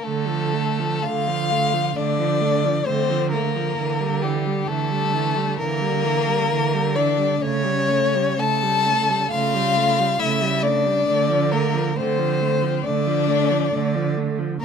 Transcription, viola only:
0.04 A3
0.27 F3
0.53 A3
0.79 F3
1.04 A3
1.28 F3
1.51 A3
1.73 F3
1.96 A3
2.19 F3
2.41 A3
2.65 F3
2.87 A3
3.10 F3
3.33 A3
3.56 F3
3.78 E3
4.00 G3
4.23 E3
4.46 G3
4.68 E3
4.91 G3
5.15 E3
5.36 G3
5.60 E3
5.82 G3
6.04 E3
6.27 G3
6.52 E3
6.74 G3
6.96 E3
7.18 G3
7.39 A3
7.64 G3
7.89 A3
8.15 G3
8.39 A3
8.63 G3
8.86 A3
9.09 G3
9.30 A3
9.54 G3
9.76 A3
9.99 G3
10.20 A3
10.41 G3
10.63 A3
10.86 G3
11.08 A3
11.29 F3
11.53 A3
11.74 F3
11.96 A3
12.18 F3
12.41 A3
12.62 F3
12.84 A3
13.06 F3
13.28 A3
13.51 F3
13.73 A3
13.95 F3
14.17 A3
14.39 F3
14.61 A#3

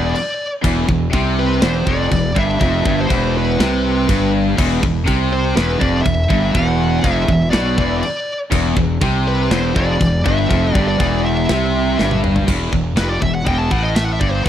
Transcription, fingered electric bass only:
Already playing: E1
0.65 E1
0.89 E1
1.14 C2
1.63 E1
1.87 F1
2.12 E1
2.37 G1
2.61 F1
2.86 G1
3.11 E1
3.60 C2
4.10 G1
4.58 E1
4.84 E1
5.08 C2
5.56 E1
5.81 F1
6.06 E1
6.30 G1
6.55 E1
7.04 F1
7.29 E1
7.54 B1
7.78 E1
8.52 E1
8.77 E1
9.02 C2
9.51 E1
9.77 F1
10.01 E1
10.26 G1
10.51 F1
10.76 G1
11.00 E1
11.50 C2
12.00 G1
12.48 E1
12.73 E1
12.97 F1
13.22 E1
13.47 E1
13.72 A1
14.21 G1

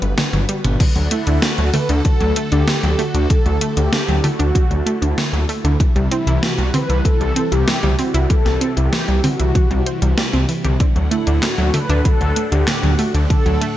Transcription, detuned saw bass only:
0.02 G1
0.33 G1
0.65 G1
0.96 D2
1.27 D2
1.58 D2
1.89 D2
2.21 D2
2.52 D2
2.83 D2
3.14 D2
3.46 D2
3.77 D2
4.08 D2
4.40 D2
4.71 D2
5.02 D2
5.33 D2
5.64 D2
5.96 C2
6.27 C2
6.58 C2
6.89 C2
7.21 C2
7.52 C2
7.83 C2
8.14 C2
8.46 C2
8.77 C2
9.08 C2
9.40 C2
9.71 C2
10.02 C2
10.34 C2
10.65 C2
10.96 D2
11.27 D2
11.58 D2
11.89 D2
12.21 D2
12.52 D2
12.83 D2
13.14 D2
13.46 D2

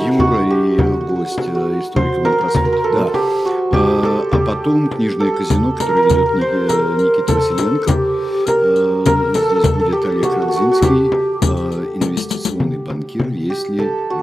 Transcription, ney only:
5.80 A#4
6.24 A#4
6.39 C5
6.69 A#4
7.27 A4
7.87 G4
8.46 A#4
9.07 A#4
9.34 A4
9.79 A4
9.94 G4
10.23 F#4
10.67 F#4
10.80 G4 A4

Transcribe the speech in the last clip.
Юра наш. и гость, э, историк Иван Просветов. Да. да. А, а потом книжное казино, которое ведет э, Никита Василенко. Здесь будет Олег Радзинский, инвестиционный банкир, если у